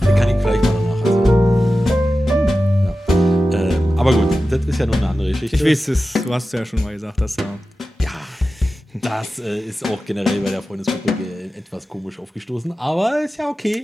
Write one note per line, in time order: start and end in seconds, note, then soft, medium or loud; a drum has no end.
0.02 0.61 G1 medium
0.02 0.43 D5 medium
0.02 brush sweep medium
0.02 kick soft
0.02 snare soft
0.44 1.21 A4 medium
0.63 1.22 A1 medium
0.63 kick soft
0.63 snare medium
0.63 hi-hat pedal medium
1.04 1.82 G3 medium
1.04 1.82 A#3 medium
1.04 1.82 F4 medium
1.04 1.82 G4 medium
1.04 snare soft
1.23 1.84 A#1 medium
1.23 1.28 A4 soft
1.23 brush sweep soft
1.23 kick soft
1.23 snare soft
1.28 1.84 A#4 medium
1.86 2.45 D2 medium
1.86 kick soft
1.86 snare medium
1.86 hi-hat pedal soft
1.90 2.28 C5 medium
2.27 3.06 D5 medium
2.27 snare soft
2.47 2.85 G2 medium
2.47 brush sweep soft
2.47 kick soft
2.47 snare soft
2.88 muted upright bass stroke soft
3.08 3.68 F2 medium
3.08 4.03 F3 medium
3.08 4.03 B3 medium
3.08 4.03 D#4 medium
3.08 4.03 G4 medium
3.08 kick soft
3.08 snare medium
3.08 hi-hat pedal medium
3.70 4.30 D#2 medium
3.70 brush sweep medium
3.70 kick soft
3.70 snare soft
4.11 4.29 F3 medium
4.11 4.29 B3 medium
4.11 4.30 D#4 medium
4.11 4.30 G4 medium
4.11 snare medium
4.31 4.91 D2 medium
4.31 kick soft
4.31 snare soft
4.31 hi-hat pedal soft
4.72 snare soft
4.92 5.32 C2 medium
4.92 snare medium
5.33 snare soft
5.54 kick medium
5.54 hi-hat pedal medium
5.95 kick medium
6.15 high tom loud
6.56 high tom soft
6.77 kick medium
6.77 hi-hat pedal soft
7.18 kick medium
7.38 floor tom medium
7.80 snare soft
8.00 kick medium
8.00 hi-hat pedal medium
8.41 kick medium
8.62 kick medium
9.03 snare soft
9.23 hi-hat pedal soft
9.84 snare medium
10.26 snare loud
10.46 snare soft
10.46 hi-hat pedal medium
10.88 snare medium
11.08 high tom loud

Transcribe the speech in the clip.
Das kann ich gleich mal danach erzählen. Hm. Ja. Ähm, aber gut, das ist ja nun eine andere Geschichte. Ich weiß es, du hast ja schon mal gesagt, dass ja. Ja, das äh, ist auch generell bei der Freundesgruppe etwas komisch aufgestoßen, aber ist ja okay.